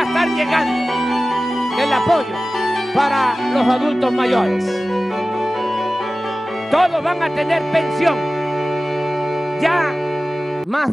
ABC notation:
X:1
M:4/4
L:1/8
Q:1/4=136
K:D
V:1 name="Violin"
g2 a f g a b2 | c' b a b a g a2 | f e d f e d c B | d d c d c c e2 |
d8- | d8 |]
V:2 name="Viola"
E2 c2 B4 | A4 F2 E2 | D2 F6 | A2 B2 A2 c z |
F8- | F8 |]
V:3 name="Violin"
G G G G G G G G | G G G G G G G G | F F F F B B B B | F F F F G G G G |
A8- | A8 |]
V:4 name="Cello" clef=bass
E,,2 E,,2 E,,2 E,,2 | A,,2 A,,2 A,,2 A,,2 | B,,2 B,,2 G,,2 G,,2 | A,,2 A,,2 A,,2 A,,2 |
D,8- | D,8 |]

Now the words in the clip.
a estar llegando el apoyo para los adultos mayores. Todos van a tener pensión. Ya más